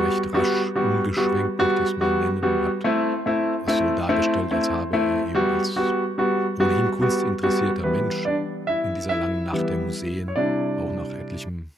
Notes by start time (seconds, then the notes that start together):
Already playing: G3 B3 F#4
0.34 G3 B3 F#4
0.76 G3 B3 F#4
1.17 G3 B3 F#4
1.59 G3 B3 F#4
2.01 G3 B3 F#4
2.43 G3 B3 F#4
2.84 A3 C4 E4
3.26 A3 C4 E4
3.68 A3 C4 E4
4.09 A3 C4 E4
4.51 A3 C4 E4
4.93 A3 C4 E4
5.34 G3 B3 F#4
5.76 G3 B3 F#4
6.18 G3 B3 F#4
6.60 G3 B3 F#4
7.01 G3 B3 F#4
7.43 G3 B3 F#4
7.84 E3 G3 B3 B4
8.25 D4 D5
8.67 E4 E5
9.09 E4 E5
9.53 E3 G3 B3
10.28 C#5
10.36 C3 G3 D4 E4 D5